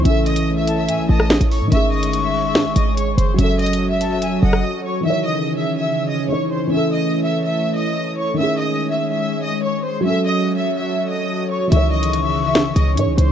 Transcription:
<<
  \new Staff \with { instrumentName = "Flute" } { \time 4/4 \key cis \minor \tempo 4 = 144 r4. a''8 gis''8 a''8 r4 | cis'''1 | r4. a''8 gis''8 fis''8 r4 | r1 |
r1 | r1 | r1 | cis'''1 | }
  \new Staff \with { instrumentName = "Violin section" } { \time 4/4 \key cis \minor <e'' e'''>8 <dis'' dis'''>8. <e'' e'''>8 <e'' e'''>8. <dis'' dis'''>4 <cis'' cis'''>8 | <e'' e'''>8 <dis'' dis'''>8. <e'' e'''>8 <e'' e'''>8. <dis'' dis'''>8 <cis'' cis'''>8 <bis' bis''>8 | <e'' e'''>8 <dis'' dis'''>8. <e'' e'''>8 <e'' e'''>8. <dis'' dis'''>4 <cis'' cis'''>8 | <e'' e'''>8 <dis'' dis'''>8. <e'' e'''>8 <e'' e'''>8. <dis'' dis'''>8 <cis'' cis'''>8 <bis' bis''>8 |
<e'' e'''>8 <dis'' dis'''>8. <e'' e'''>8 <e'' e'''>8. <dis'' dis'''>4 <cis'' cis'''>8 | <e'' e'''>8 <dis'' dis'''>8. <e'' e'''>8 <e'' e'''>8. <dis'' dis'''>8 <cis'' cis'''>8 <bis' bis''>8 | <e'' e'''>8 <dis'' dis'''>8. <e'' e'''>8 <e'' e'''>8. <dis'' dis'''>4 <cis'' cis'''>8 | <e'' e'''>8 <dis'' dis'''>8. <e'' e'''>8 <e'' e'''>8. <dis'' dis'''>8 <cis'' cis'''>8 <bis' bis''>8 | }
  \new Staff \with { instrumentName = "Analog synth pad" } { \time 4/4 \key cis \minor << { cis''1 | cis''1 | a'1 | r1 |
cis''1~ | cis''1 | a'1 | r1 | } \\ { <a e' a'>1 | <gis gis'>1 | <fis fis'>1 | <cis cis' gis'>1 |
<a e' a'>1 | <gis gis'>1 | <fis fis' cis''>1 | <cis cis' gis'>1 | } >> }
  \new Staff \with { instrumentName = "Felt piano" } { \time 4/4 \key cis \minor <e cis' a'>1 | <dis cis' gis'>1 | <fis cis' a'>1 | <dis e cis''>2. <e dis' cis''>4 |
<e cis' a'>1 | <dis cis' gis'>1 | <fis cis' a'>1 | <dis e cis''>2. <e dis' cis''>4 | }
  \new Staff \with { instrumentName = "808-style bass" } { \clef bass \time 4/4 \key cis \minor a,,2 a,16 a,,16 a,,8. a,,8 a,16 | gis,,2 gis,16 gis,,16 gis,,4 fis,,8 | fis,,2~ fis,,8 fis,,8 r4 | r1 |
r1 | r1 | r1 | cis,2~ cis,8 cis,8 gis,16 cis,16 cis,8 | }
  \new DrumStaff \with { instrumentName = "Drums" } \drummode { \time 4/4 hh8 hh16 hh16 r8 hh8 hh8. ss16 sn16 hh16 hho8 | hh8. hh16 hh4 sn8 hh8 hh8 hh8 | \tuplet 3/2 { hh16 r16 r16 hh16 hh16 hh16 } r8 hh8 hh8. ss16 r4 | r4 r4 r4 r4 |
r4 r4 r4 r4 | r4 r4 r4 r4 | r4 r4 r4 r4 | hh8. hh16 hh4 sn8 hh8 hh8 hh8 | }
>>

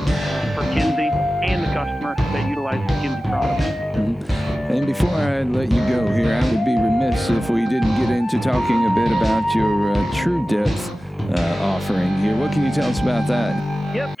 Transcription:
<<
  \new Staff \with { instrumentName = "Flute" } { \time 4/4 \key g \minor \tempo 4 = 85 d''4 f''4 g''4 a''4 | g''8 f''8 ees''8 r8 d''4. r8 | ees''4 f''4 g''4. a''8 | bes''2. r4 |
g''1 | }
  \new Staff \with { instrumentName = "Distorted electric guitar" } { \clef bass \time 4/4 \key g \minor <g, d g>16 r8 <g, d g>16 r4 <g, d g>16 r8. <g, d g>16 r8. | <g, d g>16 r8 <g, d g>16 r4 <g, d g>16 r8. <g, d g>16 r8. | <f, c f>16 r8 <f, c f>16 r4 <f, c f>16 r8. <f, c f>16 r8. | <f, c f>16 r8 <f, c f>16 r4 <f, c f>16 r8. <f, c f>16 r8. |
<g, d g>1 | }
  \new Staff \with { instrumentName = "Picked electric bass" } { \clef bass \time 4/4 \key g \minor g,,8. f,8 r16 g,,8. c,8 r16 bes,,8 r16 g,16~ | g,16 r16 c,8 r16 g,,8. d,8. g,8 r16 g,,8 | g,,8. d,8 r16 g,,8. a,,8 r16 bes,,8 r16 g,16~ | g,16 r16 a,,8 r16 g,,8. c,8. g,8 r16 g,,8 |
g,,1 | }
  \new DrumStaff \with { instrumentName = "Drums" } \drummode { \time 4/4 <cymc bd tomfh>8 toml16 tomfh16 <bd sn>8 tomfh8 bd16 tomfh8. <bd tomfh toml>16 toml8 toml16 | <bd tomfh>8 toml16 tomfh16 <bd sn>8 tomfh8 bd16 tomfh8. <bd tomfh toml>16 toml8 toml16 | <bd tomfh>8 toml16 tomfh16 <bd sn>8 tomfh8 bd16 tomfh8. <bd tomfh toml>16 toml8 toml16 | <bd tomfh>8 toml16 tomfh16 <bd sn>8 tomfh8 bd16 tomfh8. <bd sn tomfh toml>8. toml16 |
<bd cymr>4 r4 sn16 bd8. r4 | }
>>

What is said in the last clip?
uh, for Kinze and the customer that utilizes Kinze products. Mm-hmm. And before I let you go here, I would be remiss if we didn't get into talking a bit about your uh, True Depth uh, offering here. What can you tell us about that? Yep.